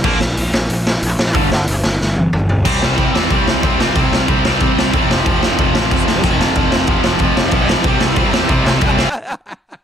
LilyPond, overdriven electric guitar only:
\new Staff \with { instrumentName = "Overdriven electric guitar" } { \clef bass \time 4/4 \key g \dorian \tempo 4 = 184 <bes, f bes>8 r2. r8 | <g, d g>8 r2. r8 | \key f \lydian <c g c'>4 <c g c'>8 <c g c'>8 <c g c'>4 <c g c'>8 <c g c'>8 | <c g c'>4 <c g c'>8 <c g c'>8 <c g c'>4 <c g c'>8 <f, c f>8 |
<f, c f>4 <f, c f>8 <f, c f>8 <f, c f>4 <f, c f>8 <f, c f>8 | <f, c f>4 <f, c f>8 <f, c f>8 <f, c f>4 <f, c f>8 <f, c f>8 | <c g c'>4 <c g c'>8 <c g c'>8 <c g c'>4 <c g c'>8 <c g c'>8 | }